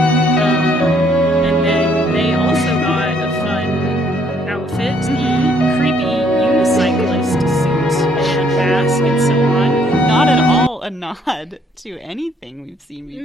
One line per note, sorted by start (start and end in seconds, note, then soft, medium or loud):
0.00 0.76 D#2 medium
0.00 0.78 D#3 soft
0.00 0.83 D#3 soft
0.00 0.30 B3 soft
0.00 0.80 B3 soft
0.00 0.77 F#4 medium
0.00 0.39 F#5 medium
0.17 0.51 F#4 soft
0.37 0.81 D#5 medium
0.37 0.72 D#5 soft
0.60 0.81 F#4 soft
0.80 2.07 E2 soft
0.80 2.08 E3 soft
0.80 2.08 C#4 soft
0.80 2.08 E4 soft
0.80 1.68 C#5 medium
1.02 1.36 E3 soft
1.23 1.58 G#3 soft
1.45 1.80 G#4 soft
1.67 2.02 C#5 soft
1.67 2.11 E5 medium
1.89 2.11 G#4 soft
2.10 3.37 F#2 soft
2.10 3.38 D#3 soft
2.10 3.38 B3 soft
2.10 3.38 F#4 soft
2.10 4.26 D#5 medium
2.32 2.67 F#3 soft
2.54 2.89 B3 soft
2.75 3.10 F#4 soft
2.97 3.32 B4 soft
3.17 3.40 F#4 soft
3.40 4.69 F#2 soft
3.40 4.51 F#3 soft
3.40 4.51 A#3 soft
3.40 4.51 F#4 soft
3.63 3.99 C#3 soft
3.84 4.21 A#3 soft
4.07 4.43 F#4 soft
4.29 4.65 C#5 soft
4.50 4.73 F#4 soft
4.72 7.27 B1 soft
4.72 5.99 D#3 soft
4.72 6.05 B3 soft
4.72 6.00 F#4 soft
4.72 5.62 F#5 medium
4.95 5.30 F#2 soft
5.17 5.52 B3 soft
5.39 5.74 F#4 soft
5.61 6.04 D#5 soft
5.61 5.96 D#5 soft
5.83 6.17 F#4 soft
6.03 7.33 F#3 soft
6.03 7.30 D#4 soft
6.03 7.29 F#4 soft
6.03 6.89 C#5 medium
6.03 6.39 D#5 soft
6.26 6.60 F#4 soft
6.47 6.81 B3 soft
6.69 7.03 F#2 soft
6.90 7.24 B3 soft
6.90 7.32 B4 medium
7.12 7.32 F#2 soft
7.31 9.88 C#2 soft
7.31 7.74 E3 soft
7.31 8.59 C#4 soft
7.31 8.55 G#4 soft
7.31 9.91 A#4 medium
7.54 7.87 C#3 soft
7.74 8.17 D#3 soft
7.74 8.08 E4 soft
7.95 8.29 F#4 soft
8.16 9.92 C#3 soft
8.16 8.50 C#5 soft
8.37 8.71 F#4 soft
8.58 9.93 A#3 soft
8.58 9.01 F#4 medium
8.58 8.92 C#5 soft
8.79 9.15 F#4 soft
9.01 9.37 E4 soft
9.01 9.47 E4 soft
9.24 9.61 C#3 soft
9.46 9.83 E4 soft
9.46 9.90 F#4 soft
9.70 9.92 C#3 soft
9.91 10.67 D#2 soft
9.91 10.67 D#3 soft
9.91 10.67 B3 medium
9.91 10.67 F#4 soft
9.91 10.67 F#5 medium
10.15 10.48 D#3 soft
10.37 10.67 D#4 soft
10.57 10.67 F#4 soft